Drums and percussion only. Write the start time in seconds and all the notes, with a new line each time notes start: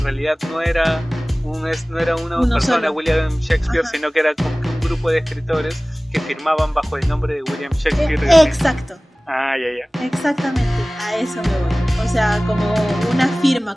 0.40 snare, closed hi-hat, shaker
0.65 kick, shaker
0.85 snare, closed hi-hat, shaker
1.11 snare
1.29 kick, closed hi-hat, shaker
1.54 shaker
1.73 closed hi-hat, shaker
2.00 snare
2.17 closed hi-hat, shaker
2.42 shaker
2.62 snare, closed hi-hat, shaker
3.06 snare, closed hi-hat, shaker
3.30 shaker
3.50 kick, closed hi-hat, shaker
3.94 closed hi-hat, shaker
4.18 shaker
4.38 snare, closed hi-hat, shaker
4.64 snare
4.82 kick, open hi-hat, shaker
5.08 shaker
5.27 closed hi-hat, shaker
5.53 snare
5.71 closed hi-hat, shaker
5.96 shaker
6.15 snare, closed hi-hat, shaker
6.39 closed hi-hat
6.58 kick, closed hi-hat, shaker
6.83 closed hi-hat, shaker
7.02 kick, closed hi-hat, shaker
7.46 snare, closed hi-hat, shaker
7.71 kick, shaker
7.90 snare, closed hi-hat, shaker
8.17 snare
8.35 snare, closed hi-hat, shaker
8.59 snare, closed hi-hat, shaker
9.94 snare
10.13 snare
10.38 snare
10.56 kick, closed hi-hat, crash, shaker
11.00 closed hi-hat, shaker
11.25 shaker
11.44 snare, closed hi-hat, shaker
11.71 snare
11.88 kick, open hi-hat, shaker
12.14 shaker
12.32 closed hi-hat, shaker
12.58 snare
12.76 snare, closed hi-hat, shaker
12.89 snare, closed hi-hat
13.01 snare, closed hi-hat, shaker
13.11 snare, closed hi-hat
13.21 snare, closed hi-hat, shaker
13.45 closed hi-hat